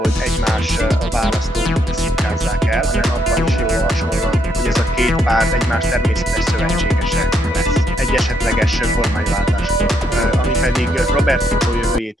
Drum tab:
CC |x---------------|----------------|----------------|----------------|
HH |xxoxxxoxxxoxxxox|xxoxxxoxxxoxxxo-|xxoxxxoxxxoxxxo-|xxoxxxoxxxoxxxox|
CP |----x-------x---|----x-------x---|----x-------x---|----x------xx---|
BD |o---o---o---o---|o---o---o---o---|o---o---o---o---|o---o---o---o---|

CC |----------------|----------------|----------------|
HH |xxoxxxoxxxoxxxox|xxoxxxoxxxoxxxox|xxoxxxoxxxoxxxox|
CP |----x-------x---|----x-------x---|----x-------x---|
BD |o---o---o---o---|o---o---o---o---|o---o---o---o---|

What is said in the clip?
hogy egymás választóit szipkázzák el, hanem abban is jó a hasonlat, hogy ez a két párt egymás természetes szövetségese lesz. Egy esetleges kormányváltáskor. Ami pedig Robert Fico jövőjét